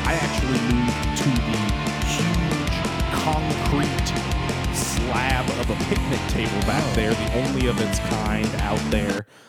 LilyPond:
<<
  \new Staff \with { instrumentName = "Lead electric guitar" } { \time 4/4 \key f \lydian \tempo 4 = 182 <e' e''>8 <e' e''>8 <g' g''>4 <a' a''>4. <f' f''>8~ | <f' f''>8 <f' f''>2. <d' d''>8 | <e' e''>8 <e' e''>4 <f' f''>2~ <f' f''>8~ | <f' f''>2. r4 |
r2. r8 <g' g''>8~ | <g' g''>8 <f' f''>4 <e' e''>4 <c' c''>8 <d' d''>8 <e' e''>8~ | <e' e''>8 r2. <c' c''>8 | }
  \new Staff \with { instrumentName = "Distorted electric guitar" } { \clef bass \time 4/4 \key f \lydian <d a d'>8 <d a d'>8 <d a d'>8 <d a d'>8 <d a d'>8 <d a d'>8 <d a d'>8 <d a d'>8 | <d a d'>8 <d a d'>8 <d a d'>8 <d a d'>8 <d a d'>8 <d a d'>8 <d a d'>8 <d a d'>8 | <f, c f>8 <f, c f>8 <f, c f>8 <f, c f>8 <f, c f>8 <f, c f>8 <f, c f>8 <f, c f>8 | <f, c f>8 <f, c f>8 <f, c f>8 <f, c f>8 <f, c f>8 <f, c f>8 <f, c f>8 <f, c f>8 |
<f, c f>8 <f, c f>8 <f, c f>8 <f, c f>8 <f, c f>8 <f, c f>8 <f, c f>8 <f, c f>8 | <f, c f>8 <f, c>8 <f, c>8 <f, c f>8 <c g c'>8 <c g>8 <c g>8 <c g>8 | <a, e a>8 <a, e>8 <a, e>8 <a, e>8 <d a d'>8 <d a>8 <d a>8 <d a>8 | }
  \new Staff \with { instrumentName = "Distorted electric guitar" } { \clef bass \time 4/4 \key f \lydian <d a d'>8 <d a d'>8 <d a d'>8 <d a d'>8 <d a d'>8 <d a d'>8 <d a d'>8 <d a d'>8 | <d a d'>8 <d a d'>8 <d a d'>8 <d a d'>8 <d a d'>8 <d a d'>8 <d a d'>8 <d a d'>8 | <f, c f>8 <f, c f>8 <f, c f>8 <f, c f>8 <f, c f>8 <f, c f>8 <f, c f>8 <f, c f>8 | <f, c f>8 <f, c f>8 <f, c f>8 <f, c f>8 <f, c f>8 <f, c f>8 <f, c f>8 <f, c f>8 |
<f, c f>8 <f, c f>8 <f, c f>8 <f, c f>8 <f, c f>8 <f, c f>8 <f, c f>8 <f, c f>8 | <f, c f>8 <f, c>8 <f, c>8 <f, c f>8 <c g c'>8 <c g>8 <c g>8 <c g>8 | <a, e a>8 <a, e>8 <a, e>8 <a, e>8 <d a d'>8 <d a>8 <d a>8 <d a>8 | }
  \new Staff \with { instrumentName = "Picked electric bass" } { \clef bass \time 4/4 \key f \lydian d,8 d,8 d,8 d8 d,8 d,8 d,8 d,8 | d,8 a,8 d,8 d,8 d,8 a,8 c,8 e,8 | f,,8 f,,8 f,,8 f,8 f,,8 f,,8 f,,8 f,,8 | f,,8 c,8 f,,8 f,,8 f,,8 c,8 d,8 f,,8 |
f,,8 f,,8 f,,8 f,,8 f,,8 f,,8 f,,8 c,8 | f,,8 f,,8 f,,8 f,,8 c,4 c,8 g,8 | a,,8 a,,8 a,,8 cis,8 d,4 d,8 g,8 | }
  \new DrumStaff \with { instrumentName = "Drums" } \drummode { \time 4/4 <cymc bd>8 sn8 <bd cymr>8 sn8 <bd cymr>8 sn8 <bd cymr>8 sn8 | <bd cymr>8 sn8 <bd cymr>8 sn8 <bd cymr>8 sn8 <bd cymr>8 sn8 | <bd cymr>8 sn8 <bd cymr>8 sn8 <bd cymr>8 sn8 <bd cymr>8 sn8 | <bd cymr>8 sn8 <bd cymr>8 sn8 <bd cymr>8 sn8 <bd sn>8 sn8 |
<hho bd>8 sn8 <hho bd>8 sn8 <hho bd>8 sn8 <bd sn>8 sn8 | <cymc bd>8 sn8 <hho bd>8 sn8 <hho bd>8 sn8 <hho bd>8 sn8 | <hho bd>8 sn8 <hho bd>8 sn8 <hho bd>8 sn8 <hho bd>8 sn8 | }
>>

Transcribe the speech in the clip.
I actually moved to the huge concrete slab of a picnic table back Oh. there, the only of its kind out there.